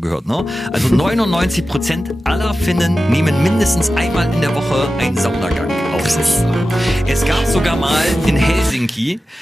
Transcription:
0.38 C#2 G#3 A#3 F4, high bongo
0.74 high bongo
0.89 C#2 G#3 A#3 C#4
1.08 high bongo
1.23 G#3 A#3 C#4
1.41 C#2, high bongo, low bongo
1.75 G#3 A#3 G#4, high bongo
1.93 high bongo
2.10 high bongo
2.26 C#2 G#3 A#3 F4, high bongo
2.44 high bongo
2.60 F2 G#3 A#3 F4
2.77 F#2 G#5, high bongo, low bongo
2.95 F#3 D#4, high bongo
3.12 high bongo, high timbale, long guiro
3.20 G#3 A#3 F4
3.30 F3 C#4
3.46 high bongo, high timbale, short guiro
3.54 G#3 A#3 F4
3.63 C#2, short guiro
3.80 C#3 G#3, high bongo, high timbale, long guiro
3.88 G#3 A#3 F4
3.98 C#3 A#3, high timbale
4.14 A#1 G#3 A#3 F4, high bongo, low bongo, high timbale, low timbale, short guiro
4.32 F#3 D4, short guiro
4.49 high bongo, high timbale, long guiro
4.66 high bongo
4.73 G#3 D4 F#4
4.83 F#3 C#4, high bongo, high timbale, short guiro
5.00 F#2 D3 B3, high bongo, short guiro
5.16 C#3 G#3 A#3 D4 F#4, high bongo, high timbale, long guiro
5.33 E2, high timbale
5.50 D#2, high bongo, low bongo, high timbale, low timbale, short guiro
5.59 G#3 D4 E4
5.69 F#3 C#4, high bongo, short guiro
5.85 high bongo, high timbale, long guiro
5.93 F#3 C#4 F4
6.03 C#3 A#3
6.20 high bongo, high timbale, short guiro
6.28 F#3 C#4 F4
6.36 A#1, short guiro
6.53 A#2 F3, high bongo, high timbale, long guiro
6.61 F#3 C#4 F4
6.71 A#2 F#3, high timbale
6.87 F#1 F#3 C#4 F4, high bongo, low bongo, high timbale, short guiro
7.05 C#3 A#3, short guiro
7.22 high bongo, high timbale, long guiro
7.39 high bongo, high timbale
7.46 G#3 A#3 E4
7.56 C#3 G#3, high bongo, low timbale, short guiro
7.72 C#2 A#2 F#3, high bongo, high timbale, short guiro
7.89 A#2 E3 G#3 A#3 D#4, high bongo, low timbale, long guiro
8.07 C#2, low timbale
8.24 B1, high bongo, low bongo, low timbale, short guiro
8.32 G#3 A#3 E4
8.41 A3 E4, high bongo, low timbale, short guiro
8.58 high bongo, high timbale, long guiro
8.66 A3 C#4

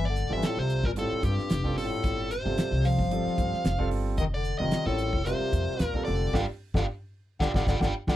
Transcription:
Already playing: G1
0.05 D5
0.10 D3
0.16 snare, closed hi-hat
0.29 G1 G3 C4 F4 A4 E5
0.36 E3
0.42 A4, snare, closed hi-hat
0.47 A2
0.57 C2 C3 C5
0.70 closed hi-hat
0.83 G1 A#2 A#4, kick
0.96 A2 G3 C4 F4 A4, closed hi-hat
1.11 muted upright bass stroke
1.23 G2 G4, kick, snare, closed hi-hat
1.37 muted upright bass stroke, snare
1.50 F1, snare, closed hi-hat
1.64 G3 C4 F4 A4, kick
1.78 G1 A2 A4, open hi-hat
2.04 G1, kick, closed hi-hat
2.31 C3 C5, closed hi-hat
2.45 G1 G3 C4 F4 A4
2.58 snare, closed hi-hat
2.72 C2, snare
2.84 F3 F5, open hi-hat
2.98 G1, kick
3.11 G3 C4 F4 A4, closed hi-hat
3.26 muted upright bass stroke, snare
3.38 G2, kick, closed hi-hat
3.53 muted upright bass stroke, snare
3.64 F1, snare, closed hi-hat
3.78 G3 C4 F4 A4, kick
3.91 G1, open hi-hat
4.17 F1 D#3 D#5, kick, closed hi-hat
4.34 D3 D5
4.45 closed hi-hat
4.59 F1 D#3 G3 C4 F4 A#4 D#5
4.71 snare, closed hi-hat
4.86 A1 A2 A4, snare
4.98 closed hi-hat
5.13 F1, kick
5.24 C3 G3 C4 F4 A#4 C5, closed hi-hat
5.40 muted upright bass stroke
5.53 F2, kick, closed hi-hat
5.68 muted upright bass stroke
5.79 D#2 A#2, snare, closed hi-hat
5.86 A#4
5.94 G3 C4 F4 A4, kick
6.05 F1 D3 D5, open hi-hat
6.33 G1 D3 D4 F4 G4 D5 F5 G5, kick, snare
6.74 G1 D3 D4 F4 G4 D5 F5 G5, kick, snare
7.40 G1 D3 D4 F4 G4 D5 F5 G5, kick, snare
7.54 G1 D3 D4 F4 G4 D5 F5 G5, kick, snare
7.67 G1 D3 D4 F4 G4 D5 F5 G5, kick, snare
7.80 G1 D3 D4 F4 G4, kick, snare
7.85 D5 F5 G5
8.07 G1 D3 D4 F4 G4 D5 F5 G5, kick, snare

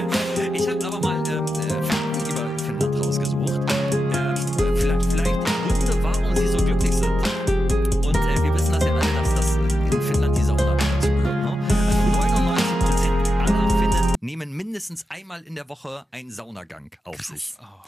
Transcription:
Already playing: F3 G#3 C4 G4 G#4 A#4
0.14 C5, snare, clap, closed hi-hat
0.34 F3 C4 G4, closed hi-hat
0.39 G#4
0.58 G#4, closed hi-hat
0.81 closed hi-hat
0.92 closed hi-hat
1.00 D#3 G3 A#3 G4 A#4, closed hi-hat
1.05 G4
1.25 closed hi-hat
1.34 D#3 A#3
1.39 G4
1.47 closed hi-hat
1.55 closed hi-hat
1.62 closed hi-hat
1.70 C5, closed hi-hat
1.78 D#3 A#3
1.83 G4
1.91 A#4, snare, clap, closed hi-hat
2.11 D#3 A#3, closed hi-hat
2.16 G4, closed hi-hat
2.25 closed hi-hat
2.31 closed hi-hat
2.36 closed hi-hat
2.59 closed hi-hat
2.78 C#3 F3 G#3 C#4 G#4, closed hi-hat
2.83 F4
3.03 closed hi-hat
3.11 C#3 G#3
3.16 F4
3.25 closed hi-hat
3.47 C5, closed hi-hat
3.69 C#5, snare, clap, closed hi-hat
3.89 C#3 G#3 G#4, closed hi-hat
3.94 F4
4.14 F4, closed hi-hat
4.36 closed hi-hat, open hi-hat
4.42 closed hi-hat
4.47 closed hi-hat
4.53 F3, closed hi-hat
4.58 F1 C4 G#4, closed hi-hat
4.81 F1, closed hi-hat
4.89 F3 C4
4.94 G#4
5.03 closed hi-hat
5.10 closed hi-hat
5.18 closed hi-hat
5.25 C5, closed hi-hat
5.34 F3 C4
5.39 G#4
5.47 A#4, snare, clap, closed hi-hat
5.67 F1 F3 C4, closed hi-hat
5.72 G#4, closed hi-hat
5.81 closed hi-hat
5.86 closed hi-hat
5.92 closed hi-hat
6.14 closed hi-hat
6.34 F3 C4 G#4, closed hi-hat
6.39 G4
6.58 F1, closed hi-hat
6.67 F3 C4
6.72 G#4
6.81 F1, closed hi-hat
6.86 closed hi-hat
6.92 closed hi-hat
6.97 closed hi-hat
7.03 A#4, closed hi-hat
7.25 C5, snare, clap, closed hi-hat
7.45 F1 F3 C4 G4, closed hi-hat
7.50 G#4
7.70 G#1 G#4, closed hi-hat
7.92 F1, closed hi-hat
8.03 closed hi-hat
8.12 D#1 D#3 G3 A#3 G4 A#4, closed hi-hat
8.17 G4
8.36 D#2, closed hi-hat
8.45 D#3 A#3
8.50 G4
8.58 closed hi-hat
8.66 closed hi-hat
8.73 closed hi-hat
8.81 C5, closed hi-hat
8.89 D#3 A#3
8.94 G4
9.02 A#4, snare, clap, closed hi-hat
9.22 A#1 D#3 A#3, closed hi-hat
9.28 G4, closed hi-hat
9.36 closed hi-hat
9.42 closed hi-hat
9.47 closed hi-hat
9.70 closed hi-hat
9.89 C#3 F3 G#3 C#4 G#4, closed hi-hat
9.94 F4
10.14 C#2, closed hi-hat
10.22 C#3 G#3
10.28 F4
10.36 C#2, closed hi-hat
10.58 C5, closed hi-hat
10.80 C#5, snare, clap, closed hi-hat
11.00 C#2 C#3 G#3 G#4, closed hi-hat
11.06 F4
11.25 F4
11.67 F1 F3 G#3 C4 G#4, closed hi-hat, crash
11.72 G#4
11.92 F1 G#5, closed hi-hat
12.00 F3 C4
12.06 G#4
12.14 closed hi-hat
12.21 closed hi-hat
12.29 closed hi-hat
12.36 C4, closed hi-hat
12.45 F3 C4
12.50 G#4
12.58 A#3 A#5, snare, clap, closed hi-hat
12.78 F1 F3 C4, closed hi-hat
12.83 G#4, closed hi-hat
12.92 closed hi-hat
12.97 closed hi-hat
13.03 closed hi-hat
13.25 G#5, closed hi-hat
13.45 F3 G#3 C4 G5 A#5, closed hi-hat
13.50 G4
13.70 F1, closed hi-hat
13.78 F3 C4
13.83 G#4
13.92 F1, closed hi-hat
13.97 closed hi-hat
14.03 closed hi-hat
14.08 closed hi-hat

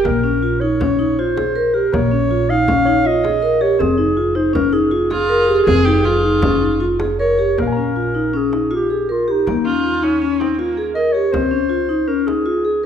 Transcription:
0.04 A#1 A#3 A#4, frame drum
0.24 C#4
0.43 F4
0.60 D#4 C#5
0.80 C#4, frame drum
0.99 D#4
1.19 F4 C5
1.37 G#4, frame drum
1.56 A#4
1.74 G4 A#4, frame drum
1.93 A#1 A#3 C#5, frame drum
2.11 C#4
2.31 F4
2.50 D#4 F5
2.68 C#4, frame drum
2.85 D#4 C#5
3.05 F4 D#5
3.24 G#4, frame drum
3.42 A#4
3.61 G4 C#5, frame drum
3.79 F1 C4 G#4, frame drum
3.98 D#4
4.17 F4
4.35 D#4 C5
4.53 C#4 A#4, frame drum
4.73 D#4 G#4
4.91 F4
5.10 F4 G#4, frame drum
5.29 A#4
5.48 G4, frame drum
5.66 F1 C4 G#4, frame drum
5.85 D#4 G4
6.04 F4, frame drum
6.23 D#4
6.42 C#4, frame drum
6.61 D#4
6.80 F4
6.99 G#4, frame drum
7.19 A#4 C#5
7.39 G4
7.58 A#1 A#3 A#4, frame drum
7.62 F5
7.67 G#5
7.72 A#5
7.77 C#4
7.96 F4
8.15 D#4
8.34 C#4 G#4
8.52 D#4, frame drum
8.71 F4
8.75 G4
8.90 G#4
9.09 F4 A#4, frame drum
9.28 D#4 G4
9.47 D#2 A#3, frame drum
9.65 C#4 F4
9.84 F4
10.03 C#4 D#4
10.22 C#4
10.40 C4 D#4, frame drum
10.53 C4
10.58 A#3 F4
10.77 G#4
10.95 A#4 D#5, frame drum
11.13 G4 C#5
11.32 C#2 C4 C5, frame drum
11.51 C#4
11.70 F4
11.89 D#4
12.08 C#4 A#4
12.27 D#4 G#4, frame drum
12.46 F4
12.65 G#4

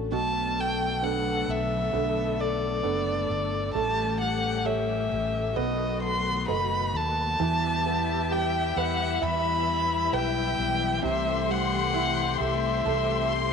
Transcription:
Already playing: D3 A3 C#4 D4 F#4
0.12 B1 B2 D3 F#3 A3 B3 A4 A5
0.57 A3 G5
1.02 B3 D4 A4 F#5
1.48 B1 A4 E5
1.93 B1 A3 B3 D4 A4
2.40 A4 D5
2.83 F#1 B3 D4 A4
3.29 G1 A3
3.75 A1 A2 E3 G3 A3 C#4 G4 A5
4.21 A3 F#5
4.65 C#4 G4 A4 C#5 E5
5.12 A1 A4
5.56 B1 B2 D#3 F#3 B3 F#4 D#5
6.02 A4 C6
6.48 F#1 D#4 A4 B4 D#5 B5
6.94 D#2 A3 A5
7.39 E2 E3 G3 B3 G4 E5
7.62 B3
7.84 B3 E4
8.30 G3 G4 G5
8.54 E4
8.76 E2 B3 B4 F#5
9.00 E4
9.21 E2 E3 E4 E5 B5
9.45 B3
9.69 E4
10.12 B1 G3 B4 G5
10.36 E4
10.58 B1 B3
10.82 E4
11.03 C2 C3 A3 C4 G4 E5 C6
11.28 A3
11.48 G3 E4 F#5
11.73 G4
11.94 E3 E4
12.17 E4
12.40 C2 A3 G4 E5
12.63 E4
12.85 C2 C3 A4 C6
13.10 A3
13.32 E4 C6

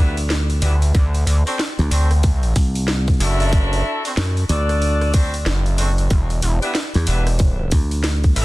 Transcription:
Already playing: D2 B3 D4 E4 G4 B4
0.17 open hi-hat
0.30 snare, open hi-hat
0.50 open hi-hat
0.62 D2 B3 D4 E4 G4 B4, open hi-hat
0.82 open hi-hat
0.95 D2, kick, open hi-hat
1.15 open hi-hat
1.27 D2, open hi-hat
1.47 C4 D4 F#4 A4 C5, open hi-hat
1.59 snare, open hi-hat
1.79 D2, open hi-hat
1.91 D2 C4 D4 F#4 A4 C5, open hi-hat
2.11 cross-stick, open hi-hat
2.23 kick, open hi-hat
2.43 open hi-hat
2.56 C2, kick, open hi-hat
2.75 open hi-hat
2.88 snare, open hi-hat
3.08 kick, open hi-hat
3.10 open hi-hat
3.11 open hi-hat
3.14 open hi-hat
3.17 open hi-hat
3.19 F#1, open hi-hat
3.20 D4 E4 F#4 A4 E5, open hi-hat
3.40 open hi-hat
3.42 open hi-hat
3.49 open hi-hat
3.53 kick, open hi-hat
3.59 open hi-hat
3.64 open hi-hat
3.73 open hi-hat
4.05 C4 D4 F#4 A4 C5, open hi-hat
4.17 F#2, snare, open hi-hat
4.37 open hi-hat
4.49 D2 D4 F#4 A4 D5, open hi-hat
4.69 cross-stick, open hi-hat
4.82 open hi-hat
5.01 cross-stick, open hi-hat
5.14 C4 D4 F#4 A4 C5, kick, open hi-hat
5.34 open hi-hat
5.46 F#1, snare, open hi-hat
5.66 open hi-hat
5.78 C4 D4 F#4 A4 C5, open hi-hat
5.98 open hi-hat
6.10 E1, kick, open hi-hat
6.30 open hi-hat
6.42 E1, open hi-hat
6.62 B3 D4 E4 G4 B4, open hi-hat
6.75 snare, open hi-hat
6.94 E2, open hi-hat
7.07 E1 B3 D4 E4 G4 B4, open hi-hat
7.27 cross-stick, open hi-hat
7.39 kick, open hi-hat
7.71 D2, kick, open hi-hat
7.91 open hi-hat
8.04 snare, open hi-hat
8.24 kick, open hi-hat
8.36 A1 D4 E4 G4 E5, open hi-hat

